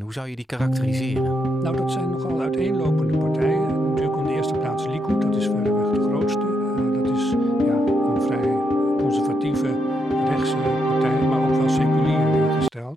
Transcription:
0.60 handpan C3 C4
1.16 handpan G4
1.45 handpan C4
1.74 handpan G4
2.30 handpan C4
2.58 handpan G4
2.85 handpan D#3
3.13 handpan D#4
3.42 handpan G4
3.69 handpan C4
3.97 handpan G4
4.25 handpan D#4
4.54 handpan G4
5.09 handpan G#3 C4
5.66 handpan G#4
5.93 handpan C4
6.21 handpan G#4
6.78 handpan C4
7.05 handpan G#4
7.32 handpan A#3
7.60 handpan D4
7.88 handpan G4
8.16 handpan C4
8.43 handpan G4
8.71 handpan D4
8.99 handpan G4
9.54 string section D#3 C4 G4, handpan C4
10.11 handpan G4
10.39 handpan C4
10.66 handpan G4
11.22 handpan C4
11.49 handpan G4
11.77 handpan D#3, string section A#3 G4
12.05 handpan D#4
12.34 handpan G4
12.61 handpan C4

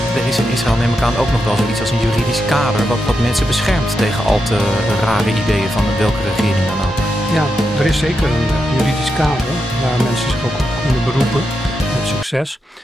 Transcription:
Already playing: distorted electric guitar A#2 F3 A#3, tonewheel organ F4 C#5 A#5, lead electric guitar A#4 C#5
0.08 picked electric bass A#1, distorted electric guitar A#2 F3 A#3 C#4 F4, crash
0.38 picked electric bass A#1, distorted electric guitar A#2 F3 A#3 C#4 F4, lead electric guitar C#5 F5, snare, crash
0.67 picked electric bass G#1, distorted electric guitar A#2 F3 A#3 C#4 F4, lead electric guitar C#5 F5, kick, crash
0.98 picked electric bass A#1, distorted electric guitar A#2 F3 A#3 C#4 F4, kick, crash
1.28 picked electric bass A#1, distorted electric guitar A#2 F3 A#3 C#4 F4, kick, crash
1.58 picked electric bass A#1, distorted electric guitar A#2 F3 A#3 C#4 F4, lead electric guitar A#4 C#5, snare, crash
1.88 distorted electric guitar A#2 F3 A#3 C#4 F4, crash
2.03 kick, snare
2.18 picked electric bass G#1, distorted electric guitar G#2 D#3 G#3 C4 D#4, lead electric guitar G#4 C5, tonewheel organ G#4 D#5 C6, kick, crash
2.46 picked electric bass G#1, distorted electric guitar G#2 D#3 G#3 C4 D#4, crash
2.77 picked electric bass G#1, distorted electric guitar G#2 D#3 G#3 C4 D#4, lead electric guitar C5 D#5, snare, crash
3.07 picked electric bass F1, distorted electric guitar G#2 D#3 G#3 C4 D#4, lead electric guitar C5 D#5, kick, crash
3.38 picked electric bass G#1, distorted electric guitar G#2 D#3 G#3 C4 D#4, kick, crash
3.69 picked electric bass G#1, distorted electric guitar G#2 D#3 G#3 C4 D#4, kick, crash
3.98 picked electric bass G#1, distorted electric guitar G#2 D#3 G#3 C4 D#4, lead electric guitar C#5 F5, snare, crash
4.28 picked electric bass A#1, distorted electric guitar A#2 F3 A#3 C#4 F4, tonewheel organ C#4 F4 A#5, kick, crash
4.45 snare
4.57 picked electric bass A#1, distorted electric guitar A#2 F3 A#3 C#4 F4, lead electric guitar A#4 C#5, crash
4.88 picked electric bass A#1, distorted electric guitar A#2 F3 A#3 C#4 F4, snare, crash
5.17 picked electric bass A#1, distorted electric guitar A#2 F3 A#3 C#4 F4, lead electric guitar A#4 D#5, snare, crash
5.49 picked electric bass G#1, distorted electric guitar A#2 F3 A#3 C#4 F4, kick, crash
5.78 picked electric bass A#1, distorted electric guitar A#2 F3 A#3 C#4 F4, lead electric guitar A#4 C#5, kick, crash
6.09 picked electric bass A#1, distorted electric guitar A#2 F3 A#3 C#4 F4, kick, crash
6.38 picked electric bass G1, distorted electric guitar A#2 F3 A#3 C#4 F4, lead electric guitar A#4 C#5, snare, crash
6.68 distorted electric guitar A#2 F3 A#3 C#4 F4, lead electric guitar G#4 C5, crash
6.83 kick
6.97 picked electric bass G#1, distorted electric guitar G#2 D#3 G#3 C4 D#4, tonewheel organ D#4 C5 G#5, kick, crash
7.28 picked electric bass G#1, distorted electric guitar G#2 D#3 G#3 C4 D#4, snare, crash
7.58 picked electric bass G#1, distorted electric guitar G#2 D#3 G#3 C4 D#4, snare, crash
7.89 picked electric bass D2, distorted electric guitar G#2 D#3 G#3 C4 D#4, kick, crash
8.18 picked electric bass D#2, distorted electric guitar D#3 G3 A#3 D#4, tonewheel organ A#4 G5, lead electric guitar A#4 D#5, kick, crash
8.49 picked electric bass D#2, distorted electric guitar D#3 G3 A#3 D#4, kick, crash
8.79 picked electric bass C2, distorted electric guitar D#3 G3 A#3 D#4, lead electric guitar D#5 G5, snare, crash
9.09 distorted electric guitar D#3 G3 A#3 D#4, crash
9.25 kick
9.39 picked electric bass A#1, distorted electric guitar A#2 F3 A#3 C#4 F4, tonewheel organ C#4 F5, lead electric guitar C#5 F5, kick, crash
9.70 picked electric bass A#1, distorted electric guitar A#2 F3 A#3 C#4 F4, crash
9.99 picked electric bass A#1, distorted electric guitar A#2 F3 A#3 C#4 F4, lead electric guitar A#4 C#5, snare, crash
10.30 picked electric bass G#1, distorted electric guitar A#2 F3 A#3 C#4 F4, lead electric guitar C5 D#5, kick, crash
10.59 picked electric bass A#1, distorted electric guitar A#2 F3 A#3 C#4 F4, lead electric guitar A#4 D#5, kick, crash
10.90 picked electric bass A#1, distorted electric guitar A#2 F3 A#3 C#4 F4, lead electric guitar C#5 F5, kick, crash
11.20 picked electric bass A#1, distorted electric guitar A#2 F3 A#3 C#4 F4, lead electric guitar C#5 F5, snare, crash
11.50 distorted electric guitar A#2 F3 A#3 C#4 F4, crash
11.65 kick, snare
11.80 picked electric bass G#1, distorted electric guitar G#2 D#3 G#3 C4 D#4, tonewheel organ D#4 C5 G#5, lead electric guitar C5 D#5, kick, crash
12.10 picked electric bass G#1, distorted electric guitar G#2 D#3 G#3 C4 D#4, snare, crash

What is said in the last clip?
Er is in Israël, neem ik aan, ook nog wel zoiets als een juridisch kader, wat, wat mensen beschermt tegen al te rare ideeën van welke regering dan ook. Ja, er is zeker een uh, juridisch kader waar mensen zich ook op kunnen beroepen met succes.